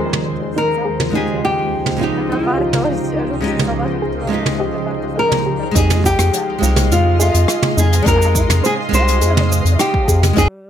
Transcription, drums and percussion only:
0.13 mid tom
1.00 mid tom
1.86 mid tom
2.73 mid tom
3.59 mid tom
4.46 mid tom
5.32 mid tom
5.75 kick, closed hi-hat, cabasa
5.90 mid tom, cabasa
6.04 kick, cabasa
6.19 cross-stick, closed hi-hat, cabasa
6.33 closed hi-hat, cabasa
6.63 cabasa
6.76 closed hi-hat, mid tom, cabasa
6.91 closed hi-hat, cabasa
7.20 cabasa
7.34 closed hi-hat, cabasa
7.48 cross-stick, closed hi-hat, cabasa
7.63 mid tom
7.78 cabasa
7.93 closed hi-hat, cabasa
8.06 kick, closed hi-hat, cabasa
8.22 cabasa
8.35 kick, cabasa
8.50 cross-stick, closed hi-hat, mid tom, cabasa
8.65 closed hi-hat, cabasa
8.94 cabasa
9.08 closed hi-hat, cabasa
9.21 closed hi-hat, cabasa
9.37 mid tom
9.52 cabasa
9.65 closed hi-hat, cabasa
9.79 cross-stick, closed hi-hat, cabasa
9.94 kick
10.08 kick, cabasa
10.23 closed hi-hat, mid tom, cabasa
10.36 kick, closed hi-hat, cabasa

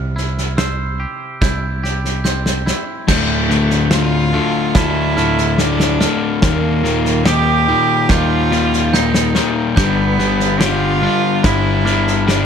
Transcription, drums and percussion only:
0.17 snare
0.38 snare
0.58 snare
1.42 kick, snare
1.84 snare
2.05 snare
2.25 snare
2.46 snare
2.67 snare
3.08 kick, snare, crash
3.50 snare
3.70 snare
3.91 snare
4.75 kick, snare
5.17 snare
5.38 snare
5.58 snare
5.80 snare
6.01 snare
6.42 kick, snare
6.84 snare
7.05 snare
7.26 snare
8.09 kick, snare
8.52 snare
8.73 snare
8.94 snare
9.14 snare
9.35 snare
9.77 kick, snare
10.19 snare
10.40 snare
10.61 snare
11.44 kick, snare
11.86 snare
12.07 snare
12.29 snare

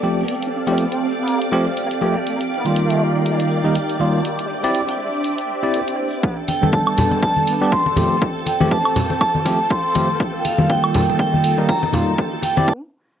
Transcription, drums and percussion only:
0.28 closed hi-hat
0.42 closed hi-hat
0.67 closed hi-hat
0.78 closed hi-hat
0.92 closed hi-hat
1.27 closed hi-hat
1.42 closed hi-hat
1.77 closed hi-hat
1.91 closed hi-hat
2.27 closed hi-hat
2.41 closed hi-hat
2.66 closed hi-hat
2.76 closed hi-hat
2.90 closed hi-hat
3.26 closed hi-hat
3.40 closed hi-hat
3.75 closed hi-hat
3.89 closed hi-hat
4.25 closed hi-hat
4.39 closed hi-hat
4.64 closed hi-hat
4.75 closed hi-hat
4.89 closed hi-hat
5.24 closed hi-hat
5.38 closed hi-hat
5.74 closed hi-hat
5.88 closed hi-hat
6.23 kick
6.48 open hi-hat, muted conga
6.63 high conga
6.73 kick
6.87 high woodblock
6.98 open hi-hat, low conga
7.11 muted conga
7.23 kick
7.37 high conga
7.47 open hi-hat
7.72 kick
7.86 muted conga
7.96 open hi-hat, high conga, low conga
8.22 kick
8.46 open hi-hat, muted conga
8.61 high conga
8.71 kick
8.85 high woodblock
8.96 open hi-hat, low conga
9.10 muted conga
9.21 kick, high woodblock
9.35 high conga
9.46 kick, open hi-hat
9.70 kick
9.95 open hi-hat, high conga
10.20 kick
10.45 open hi-hat, muted conga
10.58 high conga
10.70 kick
10.84 high woodblock
10.94 open hi-hat, low conga
11.10 muted conga
11.19 kick
11.34 high conga
11.44 open hi-hat
11.69 kick
11.83 muted conga
11.93 open hi-hat, high conga, low conga
12.18 kick
12.42 open hi-hat, muted conga
12.57 high conga
12.68 kick

